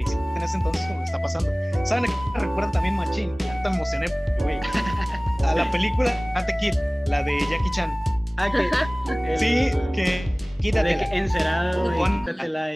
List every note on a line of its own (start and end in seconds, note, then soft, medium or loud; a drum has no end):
0.03 0.70 D2 loud
0.03 0.32 C#4 medium
0.03 0.10 B5 medium
0.03 kick loud
0.03 closed hi-hat medium
0.07 0.32 E4 medium
0.07 0.33 F#4 medium
0.07 0.33 A4 medium
0.07 0.77 A5 loud
0.40 closed hi-hat medium
0.61 kick medium
0.73 1.36 E2 loud
0.73 1.10 F#5 loud
0.73 snare loud
0.73 closed hi-hat medium
1.07 1.41 E5 medium
1.07 closed hi-hat medium
1.39 2.03 F#2 loud
1.39 1.77 D5 medium
1.39 kick loud
1.39 closed hi-hat loud
1.72 1.98 C#4 medium
1.72 1.99 E4 medium
1.72 1.99 F#4 medium
1.72 2.00 B4 medium
1.72 1.95 F#5 medium
1.72 kick medium
1.72 closed hi-hat medium
1.96 2.38 B5 loud
2.06 2.70 C2 medium
2.06 snare loud
2.06 closed hi-hat medium
2.27 kick loud
2.36 2.65 C#4 medium
2.36 2.66 E4 medium
2.36 2.44 G#5 medium
2.36 closed hi-hat medium
2.41 2.66 G4 medium
2.41 2.66 B4 medium
2.41 2.74 A5 loud
2.73 3.37 C#2 loud
2.73 3.13 A5 loud
2.73 kick loud
2.73 closed hi-hat medium
3.05 3.32 C#4 medium
3.05 3.32 E4 medium
3.05 3.32 G4 medium
3.05 3.33 B4 medium
3.05 closed hi-hat medium
3.40 4.03 B1 medium
3.40 3.76 F#5 medium
3.40 snare medium
3.40 closed hi-hat medium
3.73 4.07 E5 medium
3.73 closed hi-hat medium
4.07 4.70 F#1 loud
4.07 4.39 D5 loud
4.07 closed hi-hat loud
4.27 kick loud
4.39 4.90 A#3 medium
4.39 4.89 D4 medium
4.39 4.90 E4 medium
4.39 4.90 C#5 medium
4.39 4.65 F#5 loud
4.39 kick medium
4.39 closed hi-hat medium
4.63 5.11 B5 loud
4.73 5.37 A#1 medium
4.73 snare loud
4.73 closed hi-hat medium
4.93 kick loud
5.06 5.41 A#5 loud
5.06 snare soft
5.06 closed hi-hat medium
5.26 kick loud
5.38 6.03 B1 loud
5.38 5.47 C#4 soft
5.38 6.34 F#4 medium
5.38 6.35 A4 medium
5.38 6.35 C#5 medium
5.38 kick loud
5.38 closed hi-hat medium
5.42 6.37 D4 medium
5.42 6.04 A5 loud
5.72 closed hi-hat medium
5.94 kick medium
6.06 6.70 A1 medium
6.06 6.44 F#5 medium
6.06 snare loud
6.06 closed hi-hat medium
6.40 6.74 E5 medium
6.40 closed hi-hat medium
6.72 7.36 C#2 loud
6.72 7.05 D5 medium
6.72 kick loud
6.72 closed hi-hat loud
7.06 7.30 F#5 medium
7.06 kick medium
7.06 closed hi-hat medium
7.29 7.76 B5 loud
7.40 8.03 G#1 loud
7.40 snare loud
7.40 closed hi-hat medium
7.60 kick loud
7.73 8.15 A5 loud
7.73 closed hi-hat medium
8.06 8.70 A1 loud
8.06 kick loud
8.06 closed hi-hat medium
8.27 closed hi-hat medium
8.39 9.09 B5 medium
8.39 closed hi-hat medium
8.73 9.36 B1 medium
8.73 snare loud
8.73 closed hi-hat medium
9.05 9.71 C4 medium
9.05 10.01 E4 medium
9.05 9.73 F#4 medium
9.05 9.73 A#4 medium
9.05 10.07 F#5 medium
9.05 closed hi-hat medium
9.39 10.03 D2 loud
9.39 closed hi-hat loud
9.60 kick loud
9.72 10.14 C4 medium
9.72 10.15 D4 medium
9.72 10.15 F#4 medium
9.72 10.16 A#4 medium
9.72 kick medium
9.72 closed hi-hat medium
10.05 10.70 F#1 medium
10.05 snare loud
10.05 closed hi-hat medium
10.26 kick loud
10.39 snare soft
10.39 closed hi-hat medium
10.60 kick medium
10.72 11.36 G1 medium
10.72 10.98 D4 medium
10.72 10.99 F4 medium
10.72 10.99 A4 medium
10.72 11.00 A#4 medium
10.72 11.25 G5 loud
10.72 kick loud
10.72 closed hi-hat medium
11.06 closed hi-hat medium
11.27 11.71 A5 loud
11.27 kick medium
11.39 12.03 D2 medium
11.39 snare loud
11.39 closed hi-hat medium
11.72 12.26 D4 medium
11.72 12.26 F4 medium
11.72 12.26 G4 medium
11.72 12.26 A#4 medium
11.72 12.26 A#5 loud
11.72 closed hi-hat medium
12.05 12.26 A#1 loud
12.05 kick loud
12.05 closed hi-hat medium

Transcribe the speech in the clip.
hiciste en ese entonces con lo que está pasando. ¿Saben a qué me recuerda también Machín? Y la neta me emocioné, güey, a la película Karate Kid, la de Jackie Chan, Ah, que. el- Sí, que de quítatela. que encerado, y Pon- quítatela